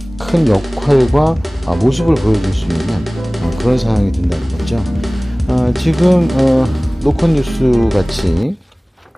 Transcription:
Already playing: G1 F3 G3 A#3 D4
0.01 closed hi-hat
0.19 closed hi-hat
0.28 A#3 D4 F4 A4, snare, closed hi-hat
0.37 snare, closed hi-hat
0.47 snare, closed hi-hat
0.55 snare, closed hi-hat
0.64 snare, closed hi-hat
0.73 snare, closed hi-hat
0.82 A#3 D4 F4 A4, snare, closed hi-hat
0.91 snare, closed hi-hat
1.00 snare, closed hi-hat
1.08 A1 G3 A3 C4 E4, kick, closed hi-hat, sub drop
1.27 closed hi-hat
1.36 kick
1.45 snare, closed hi-hat
1.54 snare
1.63 snare, closed hi-hat
1.72 C4 E4 G4 B4, snare
1.81 closed hi-hat
1.99 C4 E4 G4 B4, closed hi-hat
2.08 kick
2.16 G1, snare, open hi-hat
2.26 snare
2.34 snare, closed hi-hat
2.44 snare, closed hi-hat
2.52 A1, kick, closed hi-hat
2.62 snare
2.70 snare, closed hi-hat
2.75 snare, closed hi-hat
2.80 snare, closed hi-hat
2.88 snare, closed hi-hat
3.06 snare, closed hi-hat
3.16 C4 E4 G4 B4, snare
3.24 A1, snare, closed hi-hat
3.34 snare, closed hi-hat
3.42 E1 C4 E4 G4 B4, snare
3.52 snare, closed hi-hat
3.60 snare, closed hi-hat
3.70 E1 C4 E4 G4 B4, snare
3.78 E1, snare, closed hi-hat
3.96 C2 A#3 D#4, kick, closed hi-hat
4.14 closed hi-hat
4.24 kick
4.32 snare, closed hi-hat
4.42 snare
4.50 closed hi-hat
4.60 D#3 G3 A#3 D4, snare
4.68 closed hi-hat
4.78 snare
4.86 D#3 G3 A#3 D4, closed hi-hat
4.96 kick
5.04 A#1, snare, open hi-hat
5.14 snare
5.22 closed hi-hat
5.40 C2, kick, closed hi-hat
5.50 snare
5.58 closed hi-hat
5.67 kick
5.76 snare, closed hi-hat
5.93 snare, closed hi-hat
5.98 snare, closed hi-hat
6.03 D#3 G3 A#3 D4, snare, closed hi-hat
6.12 C2, closed hi-hat
6.21 snare
6.29 C2 D#3 G3 A#3 D4, snare, closed hi-hat
6.39 snare, closed hi-hat
6.47 snare, closed hi-hat
6.57 D#3 G3 A#3 D4, snare
6.65 D2, snare, closed hi-hat
6.75 snare
6.83 F1 F3 G#3, kick, closed hi-hat
7.01 closed hi-hat
7.11 kick
7.19 snare, closed hi-hat
7.29 snare
7.37 snare, closed hi-hat
7.47 G#3 C4 D#4 G4, snare
7.55 closed hi-hat
7.73 G#3 C4 D#4 G4, closed hi-hat
7.83 kick
7.91 D#1, snare, open hi-hat
8.01 snare
8.09 snare, closed hi-hat
8.19 snare, closed hi-hat
8.27 F1, kick, closed hi-hat
8.37 snare

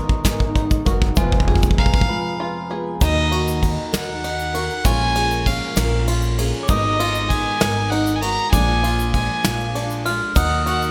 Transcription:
Already playing: G#1 D#2 G#2 G#3 B3 D#4 F4 A#4 A#5
0.09 kick
0.24 G#1 G#2 D#3 G#3 B3 D#4 A#4, kick, snare, closed hi-hat, shaker
0.40 kick
0.56 D#4, kick, closed hi-hat
0.71 kick, shaker
0.85 F#1 G#3 B3 D#4 F#4 A#4, kick, closed hi-hat, shaker
1.02 kick
1.16 F1 F2 F3 G#3 B3 F4 B4 G#5, kick, shaker
1.32 kick
1.40 kick
1.48 G#4, kick
1.55 kick
1.62 kick, shaker
1.71 kick
1.78 B1 G#3 B3 F4 B4 F5 A#5, kick
1.86 kick
1.94 kick
2.01 kick
2.09 F2 F3 G#3 B3 F4 B4 B5
2.40 F4
2.70 G#3 B3 F4 G#4 B4
3.00 D#2 D#3 F#3 A#3 D#4 F#4 A#4 D#5 A#5, kick, ride, shaker
3.32 F#4, ride
3.48 shaker
3.62 D#3 D#4 F#4 A#4, kick, ride, shaker
3.92 D#2 D#3 D#4 F#4 A#4, snare, ride, shaker
3.96 F#5
4.24 D#4, ride
4.39 shaker
4.54 D#4 F#4 A#4, ride
4.70 shaker
4.84 A#1 A#2 G#3 C#4 F4 A#4 C#5 G#5 C#6, kick, ride, shaker
5.15 G#4, ride
5.31 shaker
5.46 G#3 C#4 F4 A#4 F5, kick, ride, shaker
5.76 A#1 A#2 G#3 C#4 F4 A#4, snare, ride, shaker
6.07 F4, ride
6.22 shaker
6.38 C#4 F4 G#4 A#4, ride
6.53 shaker
6.62 C#5 D6
6.67 G#1 G#2 D#3 G#3 B3 D#4 A#4 D#5 D#6, kick, ride, shaker
7.00 F4, ride
7.15 shaker
7.29 G#3 B3 D#4 A#4 G#5, kick, ride, shaker
7.60 G#1 G#2 D#3 G#3 B3 D#4 A#4, snare, ride, shaker
7.90 D#4 F#5, ride
8.07 shaker
8.15 G#5
8.21 G#3 B3 D#4 F#4 A#4 A#5, ride
8.38 shaker
8.51 A#1 A#2 F3 G#3 A#3 D4 F4 G#4 D5 G#5 D6, kick, ride, shaker
8.83 F4, ride
8.99 shaker
9.13 F3 G#3 D4 F4 G#5, kick, ride
9.44 A#1 A#2 F3 G#3 D4 F4, snare, ride, shaker
9.60 shaker
9.75 D4, ride
9.90 shaker
10.05 G#3 D4 F4 F6, ride
10.35 D#2 D#3 F#3 A#3 D#4 F#4 A#4 D#5 F#5 D#6, kick, ride, shaker
10.66 F#4 F#5, ride
10.82 shaker

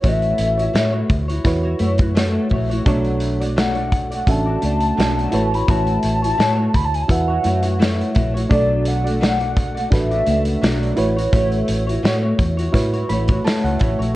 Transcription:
Already playing: E4 F#4 B4 C#5
0.03 A1 A3 E4 F#4 C#5, kick, closed hi-hat
0.07 E5
0.22 closed hi-hat
0.38 A1, closed hi-hat
0.57 E4 F#4 C#5, closed hi-hat
0.73 A2 A3 E4 F#4 C#5, snare, closed hi-hat
0.92 E4 F#4 C#5
1.10 D2, kick, closed hi-hat
1.28 E4 F#4 C#5, closed hi-hat
1.44 E2 E4 F#4 B4 C#5, kick, snare, closed hi-hat
1.63 E4 F#4 C#5
1.79 F#2 A3 E4 F#4 C#5, closed hi-hat
1.98 F#4 C#5, kick, closed hi-hat
2.02 E4
2.15 A3 E4 F#4 C#5, snare, closed hi-hat
2.49 A#1 A3 E4 F#4, kick, open hi-hat
2.54 C#5
2.70 E4 F#4 C#5, closed hi-hat
2.86 B1 B2 F#3 A3 D4 F#4 A4 C#5 D5, kick, closed hi-hat
3.05 closed hi-hat
3.20 closed hi-hat
3.40 A3 D4 F#4 D5, closed hi-hat
3.56 B2 F#3 A3 D4 F#4 D5 F#5, snare, closed hi-hat
3.75 A3 D4 F#4 D5, closed hi-hat
3.92 kick, closed hi-hat
4.11 A3 D4 F#4 D5 F#5, closed hi-hat
4.27 A1 C#4 F#4 A4 E5, kick, closed hi-hat
4.31 D4 A5
4.46 A3 D4 F#4 D5
4.61 C#2 A3 D4 F#4 D5, closed hi-hat
4.81 closed hi-hat
4.97 B1 B2 F#3 A3 D4 F#4 D5 A5, snare, closed hi-hat
5.19 closed hi-hat
5.32 A1 A3 E4 F#4 B4 C#5, closed hi-hat
5.36 C#5
5.51 E4 F#4 C#5 B5, closed hi-hat
5.68 A1 A3 E4 F#4 C#5 A5, kick, closed hi-hat
5.87 closed hi-hat
6.03 A1, closed hi-hat
6.22 E4 F#4 C#5, closed hi-hat
6.38 A2 A3 E4 F#4 C#5, snare, closed hi-hat
6.57 E4 F#4 C#5
6.74 D2 B5, kick, closed hi-hat
6.85 A5
6.94 G#5, closed hi-hat
7.02 A5
7.08 E2 E4 F#4 B4 E5 F#5, kick, closed hi-hat
7.28 E4 F#4 C#5
7.43 F#2 A3 E4 F#4 C#5, closed hi-hat
7.63 E4 F#4 C#5, closed hi-hat
7.79 A3 E4 F#4 C#5, snare, closed hi-hat
8.01 closed hi-hat
8.14 A#1 A3 E4 F#4 C#5, kick, closed hi-hat
8.34 E4 F#4 C#5, closed hi-hat
8.49 B1 B2 F#3 A3 D4 F#4 A4 D5, kick, closed hi-hat
8.85 F#5, closed hi-hat
9.04 A3 D4 F#4 D5, closed hi-hat
9.20 B2 F#3 A3 D4 F#4 D5, snare, closed hi-hat
9.39 A3 D4 F#4 D5, closed hi-hat
9.57 kick, closed hi-hat
9.75 A3 D4 F#4 D5, closed hi-hat
9.90 A1 D4 F#4 A4 B4 E5, kick, snare, closed hi-hat
10.10 A3 D4 F#4 D5, closed hi-hat
10.26 C#2 A3 D4 F#4 D5, closed hi-hat
10.45 closed hi-hat
10.57 E5
10.62 B1 B2 F#3 A3 D4 F#4 D5, snare, closed hi-hat
10.83 closed hi-hat
10.96 A1 A3 E4 F#4 B4 C#5, closed hi-hat
11.00 C#5
11.17 E4 F#4 C#5, closed hi-hat
11.33 A1 A3 E4 F#4 C#5, kick, closed hi-hat
11.52 closed hi-hat
11.68 A1, closed hi-hat
11.87 E4 F#4 C#5, closed hi-hat
12.03 A2 A3 E4 F#4 C#5, snare, closed hi-hat
12.23 E4 F#4 C#5
12.39 E2, kick, closed hi-hat
12.57 E4 F#4 C#5, closed hi-hat
12.73 A2 E4 F#4 B4 C#5, kick, snare, closed hi-hat
12.93 E4 F#4 C#5, closed hi-hat
13.09 A1 A3 E4 F#4 C#5 B5, closed hi-hat
13.28 F#4 C#5, kick, closed hi-hat
13.32 E4
13.44 A3 E4 F#4 C#5 A5, snare, closed hi-hat
13.64 C#2 F#5, closed hi-hat
13.79 A1 A3 E4 F#4 C#5 E5, kick, closed hi-hat
13.99 A#1 E4 F#4 C#5, closed hi-hat

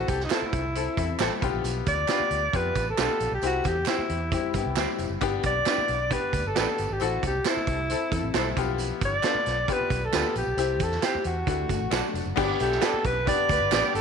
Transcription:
Already playing: C4 E4 F#4 A4
0.08 C2 G4, kick, closed hi-hat, tambourine
0.20 D#4, snare
0.30 C4 E4 A4 C5, snare, clap, closed hi-hat, tambourine
0.42 muted fingered electric bass stroke
0.52 C2, kick, closed hi-hat, tambourine
0.75 C4 E4 A4, closed hi-hat
0.97 E2 C4 A4 E5, kick, closed hi-hat, tambourine
1.19 A1 G3 C4 E4 A4 C5 G5, snare, clap, closed hi-hat, tambourine
1.41 B1 F3 B3 D4 F4 G4, kick, closed hi-hat, tambourine
1.54 A#1
1.64 B1, closed hi-hat, tambourine
1.86 D2 D5, kick, closed hi-hat, tambourine
2.08 B3 D4 F4 G4 B4, snare, clap, closed hi-hat, tambourine
2.20 muted fingered electric bass stroke
2.30 D2, closed hi-hat, tambourine
2.53 F2 B3 F4 G4 B4, kick, closed hi-hat
2.75 A1, kick, closed hi-hat, tambourine
2.90 A4
2.98 B1 B3 D4 F4 G4 A4 B4, snare, clap, closed hi-hat, tambourine
3.20 A#1, closed hi-hat, tambourine
3.32 B1 G4
3.42 C2 C4 E4 G4, closed hi-hat, tambourine
3.46 F#4
3.64 E2, kick, closed hi-hat, tambourine
3.68 G4
3.86 C4 E4 G4 C5, snare, clap, closed hi-hat, tambourine
3.98 muted fingered electric bass stroke
4.09 E2, closed hi-hat
4.32 G3 C4 E4 G4, kick, closed hi-hat, tambourine
4.54 G2 B3 G4, kick, closed hi-hat, tambourine
4.66 C2
4.76 D2 G3 C4 E4 G4 C5, snare, clap, closed hi-hat, tambourine
4.99 F1, closed hi-hat, tambourine
5.10 F#1
5.21 G1 B3 D4 G4, kick, closed hi-hat, tambourine
5.43 B1 D5, kick, closed hi-hat, tambourine
5.66 B3 D4 E4 G4 B4, snare, clap, closed hi-hat, tambourine
5.78 muted fingered electric bass stroke
5.88 B1, closed hi-hat, tambourine
6.10 B3 D4 G4 B4, kick, closed hi-hat, tambourine
6.33 D2, kick, closed hi-hat, tambourine
6.45 G1 A4
6.55 A1 B3 D4 G4 A4 B4, snare, clap, closed hi-hat, tambourine
6.78 G1, closed hi-hat, tambourine
6.90 G#1 G4
7.00 A1 C4 E4 F#4 A4, closed hi-hat, tambourine
7.23 C2, kick, closed hi-hat, tambourine
7.27 G4
7.45 C4 E4 A4 C5, snare, clap, closed hi-hat, tambourine
7.49 E4
7.57 muted fingered electric bass stroke
7.67 C2, kick, closed hi-hat
7.90 C4 E4 A4, closed hi-hat, tambourine
8.12 E2 C4 A4, kick, closed hi-hat, tambourine
8.23 A1
8.34 B1 G3 C4 E4 A4 C5, snare, clap, closed hi-hat, tambourine
8.56 B1 F3 B3 D4 F4 G4, kick, closed hi-hat, tambourine
8.78 closed hi-hat, tambourine
9.01 G1, kick, closed hi-hat, tambourine
9.05 D5
9.23 B3 D4 F4 A4 B4, snare, clap, closed hi-hat, tambourine
9.35 muted fingered electric bass stroke
9.46 B1, snare, closed hi-hat, tambourine
9.68 B3 F4 G4, kick, closed hi-hat, tambourine
9.73 B4
9.81 muted fingered electric bass stroke
9.90 B1, kick, closed hi-hat, tambourine
10.05 A4
10.12 D2 B3 D4 F4 G4 B4, snare, clap, closed hi-hat, tambourine
10.35 A#1 G4, closed hi-hat, tambourine
10.47 B1
10.57 C2 C4 E4 G4, closed hi-hat, tambourine
10.80 E2 A4, kick, closed hi-hat, tambourine
10.91 snare
11.02 C4 E4 G4 C5, snare, clap, closed hi-hat, tambourine
11.15 muted fingered electric bass stroke
11.24 E2 F#4, closed hi-hat, tambourine
11.47 D2 A3 D4 E4 F#4, kick, closed hi-hat, tambourine
11.69 G1 A3 F#4, kick, closed hi-hat, tambourine
11.80 A1
11.90 B1 F#3 A3 D4 F#4 A4 D5, snare, clap, closed hi-hat, tambourine
12.14 F1, closed hi-hat, tambourine
12.26 F#1
12.36 G1 B3 D4 G4 D5, kick, crash, tambourine
12.60 B1 A3 G4 A4, closed hi-hat, tambourine
12.72 snare
12.80 B3 D4 G4 A4 B4 D5, snare, clap, closed hi-hat, tambourine
12.93 muted fingered electric bass stroke
13.05 B1 B4, kick, closed hi-hat, tambourine
13.26 B3 D4 G4 B4 D5, kick, closed hi-hat, tambourine
13.49 D2 B3 B4, kick, closed hi-hat, tambourine
13.60 G1
13.71 A1 G3 B3 D4 G4 B4 D5, snare, clap, closed hi-hat, tambourine
13.94 G1 A4, closed hi-hat, tambourine

